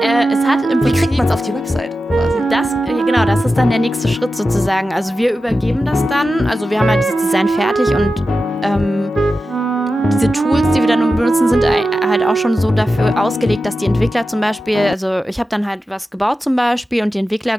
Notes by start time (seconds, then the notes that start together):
Already playing: E3 B3 F4 F#4 D#5
0.05 C#4
0.63 E4
0.81 C#2
0.92 F#1
1.11 E1
1.21 F#1 E3 A#3 C#4 F#4
1.70 E1
2.10 E1 A#4
2.39 C#4
2.69 C#4
2.87 D#4
2.98 E4
3.17 F#1
3.28 G#1
3.46 A#1
3.55 B1 D#3 A#3 B3 F4
3.64 F#4
4.05 A#1
4.45 A#1
5.52 B1
5.63 A#1
5.81 B1
5.91 C#2 E3 B3 D#4 F#4
6.40 B1
6.81 B1 C#5
7.11 E4
7.41 E4
7.59 F#4
7.71 G#4
7.87 C#2
7.98 E1
8.16 F#1
8.27 G#1 D#3 G#3 C#4 F#4
8.75 F#1
9.16 G#1 G#4
9.46 B3
9.94 C#4
10.04 G#2
10.22 G#1
10.34 D#4
10.52 E1
10.62 F#1 E3 A#3 C#4 F#4
11.11 E1
11.23 E4
11.51 E1 G#4
11.82 F#4
12.58 F#1
12.69 G#1
12.87 A#1
12.97 B1 D#3 A#3 B3 F#4
13.46 A#1
13.86 A#1
14.74 D#3 A#3 B3 F#4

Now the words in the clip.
Äh, es hat im Prinzip, Wie kriegt man es auf die Website quasi? Das, genau, das ist dann der nächste Schritt sozusagen. Also wir übergeben das dann, also wir haben halt dieses Design fertig und ähm, diese Tools, die wir dann benutzen, sind halt auch schon so dafür ausgelegt, dass die Entwickler zum Beispiel, also ich habe dann halt was gebaut zum Beispiel und die Entwickler